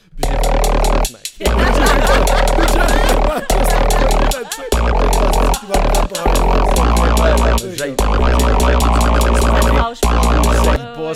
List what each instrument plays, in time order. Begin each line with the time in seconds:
0.23 wobble bass D#1, closed hi-hat
0.43 closed hi-hat
0.64 closed hi-hat
0.84 closed hi-hat
1.05 closed hi-hat
1.25 closed hi-hat
1.46 wobble bass A#1, closed hi-hat
1.66 wobble bass F1
1.86 closed hi-hat
2.07 wobble bass F1, closed hi-hat
2.27 wobble bass D#1, closed hi-hat
2.48 closed hi-hat
2.68 closed hi-hat
2.88 wobble bass D#1, closed hi-hat
3.09 closed hi-hat
3.50 wobble bass D#1, closed hi-hat
3.70 closed hi-hat
3.90 closed hi-hat
4.11 closed hi-hat
4.31 closed hi-hat
4.52 closed hi-hat
4.72 wobble bass A#1, closed hi-hat
4.92 wobble bass F1
5.13 closed hi-hat
5.33 wobble bass F1, closed hi-hat
5.54 closed hi-hat
5.74 wobble bass D#1, closed hi-hat
5.95 closed hi-hat
6.15 closed hi-hat
6.25 wobble bass F1
6.35 closed hi-hat
6.66 wobble bass D#1
6.76 wobble bass A#1, closed hi-hat
6.97 closed hi-hat
7.17 closed hi-hat
7.37 closed hi-hat
7.58 closed hi-hat
7.78 closed hi-hat
7.99 wobble bass G#1, closed hi-hat
8.19 wobble bass B1
8.39 closed hi-hat
8.60 wobble bass B1, closed hi-hat
8.80 wobble bass A#1, closed hi-hat
9.01 closed hi-hat
9.21 closed hi-hat
9.41 wobble bass A#1, closed hi-hat
9.62 closed hi-hat
10.03 wobble bass A#1, closed hi-hat
10.23 closed hi-hat
10.44 closed hi-hat
10.64 closed hi-hat